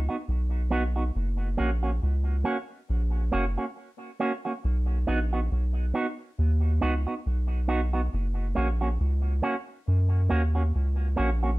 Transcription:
0.09 B3 D#4 F#4
0.28 B1
0.70 B3 D#4 F#4
0.96 B3 D#4 F#4
1.16 F#1
1.57 A#1 A#3 C#4 F#4
1.83 A#3 C#4 F#4
2.03 C#2
2.44 A#3 C#4 F#4
2.90 A#1
3.32 F#1 A#3 C#4 F#4
3.58 A#3 C#4 F#4
4.20 A#3 C#4 F#4
4.45 A#3 C#4 F#4
4.65 B1
5.07 A#1 B3 D#4 F#4
5.33 B3 D#4 F#4
5.52 B1
5.94 B3 D#4 F#4
6.39 D#2
6.81 C#2 B3 D#4 F#4
7.07 B3 D#4 F#4
7.26 B1
7.68 B3 D#4 F#4
7.93 B3 D#4 F#4
8.14 F#1
8.55 A#1 A#3 C#4 F#4
8.81 A#3 C#4 F#4
9.00 C#2
9.42 A#3 C#4 F#4
9.88 F#2
10.29 D#2 A#3 C#4 F#4
10.55 A#3 C#4 F#4
10.75 C#2
11.16 A#1 A#3 C#4 F#4
11.43 A#3 C#4 F#4

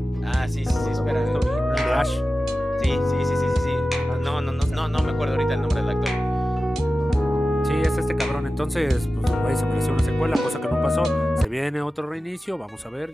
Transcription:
Already playing: B1 B3 D#4 E4 G#4
0.34 A1, kick, closed hi-hat
0.66 B3 D#4, kick, closed hi-hat
0.71 G#1 F#4
0.76 A#4
1.08 A#4
1.25 B4
1.42 B1 D#5, kick, closed hi-hat
1.77 finger snap, closed hi-hat
2.07 C5
2.15 C#5
2.47 G1, closed hi-hat
2.81 A#3 C#4, kick, closed hi-hat
2.85 F#1 B3 E4 B4
2.90 G#4
3.56 E1, kick, closed hi-hat
3.92 finger snap, closed hi-hat
4.61 A1, kick, closed hi-hat
4.95 B3 D#4, kick, closed hi-hat
4.99 G#1 F#4
5.05 A#4
5.37 A#4
5.55 G#4
5.65 A#4
5.70 B1 G#4, kick, closed hi-hat
6.06 F#4, finger snap, closed hi-hat
6.61 F#4
6.76 D2 A#4, closed hi-hat
7.10 C#2 B3 D#4, kick, closed hi-hat
7.15 E4 G#4
7.19 G#4
7.84 B1, kick, closed hi-hat
8.20 finger snap, closed hi-hat
8.90 A1, kick, closed hi-hat
9.24 D#3 B3 D#4 F#4, kick, closed hi-hat
9.28 G#1 F#4
9.33 A#4
9.99 kick, closed hi-hat
10.35 B4, snare, closed hi-hat
10.64 D5
10.71 D#2 D#5
11.05 C#5, closed hi-hat
11.38 F3 B3 C#4 D#4 G#4, kick, closed hi-hat

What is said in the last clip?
Ah, sí, sí. El protagonista original de ah, Ash. Sí, sí, sí, sí, sí, sí. no, no, no, no, no me acuerdo ahorita el nombre del actor, güey. Sí, es este cabrón. Entonces, pues, güey, se mereció una secuela, cosa que no pasó. Se viene otro reinicio, vamos a ver.